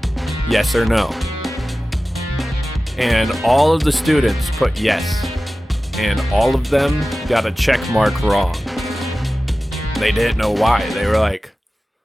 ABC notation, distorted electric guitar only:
X:1
M:4/4
L:1/16
Q:1/4=127
K:Fphr
V:1 name="Distorted electric guitar" clef=bass
z2 E,2 A, E, D, z3 G,2 D z3 | z2 F,2 B, F, E, z3 A,2 E z3 | z2 F,2 B, F, E, z3 A,2 E z3 | z2 F,2 B, F, E, z3 A,2 E z3 |
z2 F,2 B, F, E, z3 A,2 E z3 | z2 E,2 A, E, D, z3 G,2 D z3 |]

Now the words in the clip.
Yes or no? And all of the students put yes. And all of them got a check mark wrong. They didn't know why. They were like,